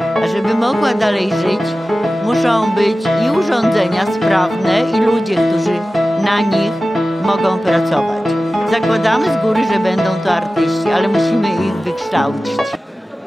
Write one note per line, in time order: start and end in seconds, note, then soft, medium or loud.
0.00 0.12 E3 medium
0.00 0.12 E4 medium
0.00 0.13 E5 medium
0.15 0.39 A3 medium
0.15 0.39 A4 medium
0.15 0.39 C#5 medium
0.44 0.68 G#3 medium
0.44 0.68 G#4 medium
0.44 0.68 A4 medium
0.73 0.97 G#3 medium
0.73 0.97 G#4 medium
0.73 0.97 A4 medium
1.02 1.26 G#3 medium
1.02 1.26 G#4 medium
1.02 1.26 B4 medium
1.31 1.43 E3 medium
1.31 1.43 E4 medium
1.31 1.43 E5 medium
1.45 1.57 G#3 medium
1.45 1.57 G#4 medium
1.45 1.58 B4 medium
1.60 1.84 E3 medium
1.60 1.84 E4 medium
1.60 1.84 E5 medium
1.89 2.01 G#3 medium
1.89 2.01 G#4 medium
1.89 2.01 A4 medium
2.03 2.27 E3 medium
2.03 2.27 E4 medium
2.03 2.28 E5 medium
2.32 2.56 E3 medium
2.32 2.56 E4 medium
2.32 2.56 E5 medium
2.62 2.74 A3 medium
2.62 2.74 A4 medium
2.62 2.74 A5 medium
2.76 3.00 A3 medium
2.76 3.00 A4 medium
2.76 3.00 A5 medium
3.05 3.29 E3 loud
3.05 3.29 E4 loud
3.05 3.29 E5 medium
3.34 3.57 G#3 medium
3.34 3.58 G#4 medium
3.34 3.58 G#5 medium
3.63 3.86 E3 medium
3.63 3.86 E4 medium
3.63 3.87 E5 medium
3.92 4.04 G#3 medium
3.92 4.04 G#4 medium
3.92 4.04 G#5 medium
4.06 4.18 A3 medium
4.06 4.18 A4 medium
4.06 4.19 A5 medium
4.21 4.45 E3 loud
4.21 4.45 E4 medium
4.21 4.45 E5 medium
4.50 4.62 A3 medium
4.50 4.62 A4 medium
4.50 4.62 A5 medium
4.64 4.88 E3 medium
4.64 4.88 E4 medium
4.64 4.88 E5 medium
4.93 5.05 A3 medium
4.93 5.05 A4 medium
4.93 5.05 A5 medium
5.07 5.31 A3 medium
5.07 5.31 A4 medium
5.07 5.31 A5 medium
5.36 5.60 E3 medium
5.36 5.60 E4 loud
5.36 5.60 E5 loud
5.66 5.89 G#3 medium
5.66 5.89 G#4 medium
5.66 5.89 G#5 medium
5.94 6.18 E3 medium
5.94 6.18 E4 medium
5.94 6.18 E5 loud
6.23 6.35 G#3 medium
6.23 6.35 G#4 medium
6.23 6.35 G#5 medium
6.37 6.49 A3 medium
6.37 6.49 A4 medium
6.37 6.50 A5 medium
6.52 6.76 E3 medium
6.52 6.76 E4 loud
6.52 6.76 E5 medium
6.81 6.93 A3 medium
6.81 6.93 A4 medium
6.81 6.93 A5 medium
6.95 7.19 E3 medium
6.95 7.19 E4 medium
6.95 7.19 E5 medium
7.24 7.36 A3 medium
7.24 7.36 A4 medium
7.24 7.36 A5 medium
7.38 7.62 A3 medium
7.38 7.62 A4 medium
7.38 7.62 A5 medium
7.67 7.91 E3 medium
7.67 7.91 E4 medium
7.67 7.91 E5 loud
7.96 8.20 G#3 medium
7.96 8.20 G#4 medium
7.96 8.20 G#5 medium
8.25 8.49 E3 medium
8.25 8.49 E4 medium
8.25 8.49 E5 medium
8.53 8.65 G#3 medium
8.53 8.66 G#4 medium
8.53 8.66 G#5 medium
8.68 8.80 A3 medium
8.68 8.80 A4 medium
8.68 8.80 A5 medium
8.83 9.06 E3 loud
8.83 9.06 E4 medium
8.83 9.07 E5 loud
9.11 9.23 A3 medium
9.11 9.24 A4 medium
9.11 9.24 A5 medium
9.26 9.50 E3 medium
9.26 9.50 E4 medium
9.26 9.50 E5 medium
9.55 9.67 A3 medium
9.55 9.67 A4 medium
9.55 9.67 A5 medium
9.69 9.93 A3 medium
9.69 9.93 A4 medium
9.69 9.93 A5 medium
9.98 10.22 E3 loud
9.98 10.22 E4 medium
9.98 10.22 E5 medium
10.27 10.51 G#3 medium
10.27 10.51 G#4 medium
10.27 10.51 G#5 medium
10.56 10.80 E3 medium
10.56 10.80 E4 medium
10.56 10.80 E5 medium
10.85 10.97 G#3 medium
10.85 10.97 G#4 medium
10.85 10.97 G#5 medium
11.00 11.11 A3 medium
11.00 11.12 A4 medium
11.00 11.12 A5 medium
11.14 11.38 E3 loud
11.14 11.38 E4 loud
11.14 11.38 E5 loud
11.43 11.55 A3 medium
11.43 11.55 A4 medium
11.43 11.55 A5 medium
11.57 11.76 F#2 medium
11.57 11.77 E3 medium
11.57 11.77 A3 medium
11.86 12.00 B4 medium
12.01 12.41 A4 medium
12.15 12.56 A2 medium
12.15 12.57 G#3 soft
12.15 12.57 C#4 medium
12.45 12.58 B4 medium
12.59 12.73 C#5 medium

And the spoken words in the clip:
A żeby mogła dalej żyć, muszą być i urządzenia sprawne, i ludzie, którzy na nich mogą pracować. Zakładamy z góry, że będą to artyści, ale musimy ich wykształcić.